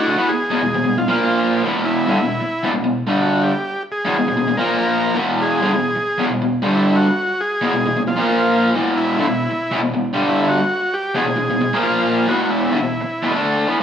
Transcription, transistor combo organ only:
Already playing: F#4
0.29 G#4
0.98 F4
1.24 F4
1.85 E4
3.22 F#4
3.43 G4
3.92 G#4
4.57 A#4
4.78 A#4
5.42 G#4
6.75 E4
6.96 F#4
7.41 G#4
8.08 F4
8.29 F4
8.97 E4
10.29 E4
10.49 F#4
10.94 G4
11.16 G#4
11.83 F4
12.28 F#4
12.43 F#4
12.50 E4

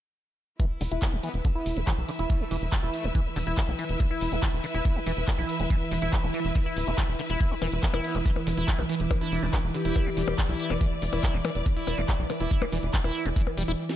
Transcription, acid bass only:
0.60 E3
0.81 D3
0.92 E4
1.13 E3
1.23 E3
1.45 D3
1.55 E4
1.77 E3
1.87 E3
2.09 D3
2.19 E4
2.40 E3
2.51 E3
2.72 D3
2.83 E4
3.04 E3
3.15 E3
3.36 D3
3.47 E4
3.68 E3
3.79 E3
4.00 D3
4.11 E4
4.32 E3
4.43 E3
4.64 D3
4.74 E4
4.96 E3
5.06 E3
5.28 D3
5.38 E4
5.60 E3
5.70 E3
5.92 D3
6.02 E4
6.23 E3
6.34 E3
6.55 D3
6.66 E4
6.87 E3
6.98 E3
7.19 D3
7.30 E4
7.51 E3
7.62 E3
7.83 D3
7.94 E4
8.15 E3
8.25 E3
8.47 D3
8.57 E4
8.79 E3
8.89 E3
9.11 D3
9.21 E4
9.43 E3
9.53 E3
9.74 D3
9.85 E4
10.06 E3
10.17 E3
10.38 D3
10.49 E4
10.70 E3
10.81 E3
11.02 D3
11.13 E4
11.34 E3
11.45 E3
11.66 D3
11.77 E4
11.98 E3
12.09 E3
12.30 D3
12.40 E4
12.62 E3
12.72 E3
12.94 D3
13.04 E4
13.26 E3
13.36 E3
13.57 G3
13.68 E4

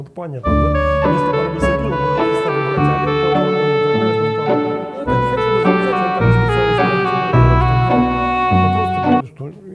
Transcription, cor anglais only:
0.44 D5
0.74 C#5
1.05 B4
1.33 A4
1.63 C#5
1.91 B4
2.20 A4
2.48 G4
2.77 F#4
3.07 A4
3.35 A4
5.07 B4
5.37 A4
5.65 G4
5.92 F#4
6.21 A#4
6.49 G#4
6.78 G4
7.05 F#4
7.33 E4
7.62 F#4
7.90 F#4

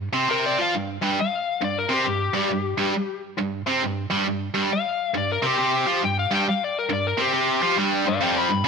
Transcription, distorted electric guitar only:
0.13 C3 C4
0.29 C3 C4
0.58 F3 F4
0.74 G2
1.02 G2 G3
1.61 G2
1.89 C3 C4
2.05 G2
2.33 G2 G3
2.49 G2
2.78 G2 G3
3.38 G2
3.67 C3 C4
3.82 G2
4.10 G2 G3
4.25 G2
4.54 G2 G3
5.14 G2
5.42 C3 C4
5.58 C3 C4
5.87 F3 F4
6.02 G2
6.31 G2 G3
6.90 G2
7.18 C3 C4
7.33 C3 C4
7.62 F3 F4
7.76 G2 G3
8.06 G2
8.21 F2 F3
8.50 G2
8.64 C#3

